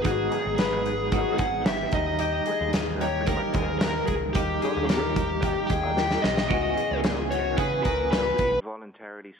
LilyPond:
<<
  \new Staff \with { instrumentName = "Lead electric guitar" } { \time 4/4 \key dis \phrygian \tempo 4 = 112 gis'4 gis'4. fis''8 e''8 dis''8 | dis''4 r8 cis''8 ais'4 ais'8 gis'8 | g'4 g'4. g''4 dis''8 | dis''4 r8 cis''8 b'8 b'8 b'4 | }
  \new Staff \with { instrumentName = "Clean electric guitar" } { \time 4/4 \key dis \phrygian fis'8 gis'8 b'4 fis'8 gis'8 g'4 | g'8 gis'8 gis'8 g'8 g'8 gis'8 ais'4 | g'8 gis'8 ais'4 g'8 gis'8 g'4 | fis'8 gis'8 gis'8 fis'8 gis'8 ais'8 b'4 | }
  \new Staff \with { instrumentName = "Clean electric guitar" } { \time 4/4 \key dis \phrygian <gis, dis fis b dis'>2 <gis, dis fis b dis'>8 <fis b dis'>4 <dis g ais dis'>8~ | <dis g ais dis'>4. <g ais dis'>8 <dis g ais dis'>2 | <dis g ais dis'>4. <g ais dis'>8 <dis g ais dis'>8 <g ais dis'>4. | <cis e b cis' gis'>2 <cis e b cis' gis'>8 <b cis' gis'>4. | }
  \new Staff \with { instrumentName = "Picked electric bass" } { \clef bass \time 4/4 \key dis \phrygian gis,,8 r16 gis,,4. r16 gis,,4 dis,8~ | dis,8 r16 dis,4. r16 dis,4 cis,8 | dis,8 r16 dis,4. r16 dis,4 b,,8 | cis,8 r16 cis,4~ cis,16 cis8 cis,4 b,,8 | }
  \new DrumStaff \with { instrumentName = "Drums" } \drummode { \time 4/4 <hh bd>8 hh8 <hh sn>8 hh8 <hh bd>8 <hh bd>8 <hh sn>8 <hh bd>8 | hh8 hh8 <hh sn>8 hh8 <hh bd>8 <hh bd>8 <hh sn>8 <hh bd>8 | <hh bd>8 hh8 <hh sn>8 <hh bd>8 <hh bd>8 <hh bd>8 sn16 sn16 sn16 sn16 | <cymc bd>8 hh8 <hh sn>8 hh8 <hh bd>8 <hh bd>8 <hh sn>8 <hh bd>8 | }
>>